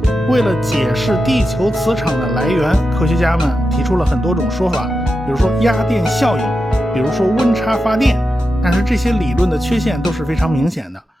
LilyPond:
<<
  \new Staff \with { instrumentName = "Grand piano" } { \time 4/4 \key a \lydian \tempo 4 = 90 << { r1 | r2 r8 dis''8 fis''16 fis''16 gis''8 | r1 | r1 | } \\ { <e' c''>8 <dis' b'>8 <a' dis''>8 <gis' e''>4 <gis' e''>8 <e' c''>8 <dis' b'>8 | <dis' b'>2. r4 | <e' cis''>8 <gis' e''>8 <a' fis''>8 <b' gis''>8 <gis' e''>8 <fis' dis''>8 <e' cis''>8 <gis' e''>8 | <fis' dis''>2.~ <fis' dis''>8 r8 | } >> }
  \new Staff \with { instrumentName = "Grand piano" } { \time 4/4 \key a \lydian a8 a8 a8 a8 a8 a8 a8 a8 | b8 b8 b8 b8 b8 b8 b8 b8 | a8 a8 a8 a8 a8 a8 a8 a8 | b8 b8 b8 b8 b8 b8 b8 b8 | }
  \new Staff \with { instrumentName = "Analog synth pad" } { \time 4/4 \key a \lydian << { <b, c>1 | <dis b>1 | cis'1 | <dis cis'>1 | } \\ { a1~ | a1 | a1 | b1 | } >> }
  \new Staff \with { instrumentName = "Upright bass" } { \clef bass \time 4/4 \key a \lydian a,,1 | b,,1 | a,,1 | b,,1 | }
  \new DrumStaff \with { instrumentName = "Drums" } \drummode { \time 4/4 <hh bd>8 hh8 <hh ss>8 hh8 <hh bd>8 hh8 <hh ss>8 hh8 | <hh bd>8 hh8 <hh ss>8 hh8 <hh bd>8 hh8 <hh ss>8 <hh bd>8 | <hh bd>8 hh8 <hh ss>8 hh8 <hh bd>8 hh8 <hh ss>8 hh8 | <hh bd>8 hh8 <hh ss>8 hh8 <hh bd>8 hh8 <hh ss>8 <hh bd>8 | }
>>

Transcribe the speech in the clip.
为了解释地球磁场的来源，科学家们提出了很多种说法，比如说压电效应，比如说温差发电。但是这些理论的缺陷都是非常明显的。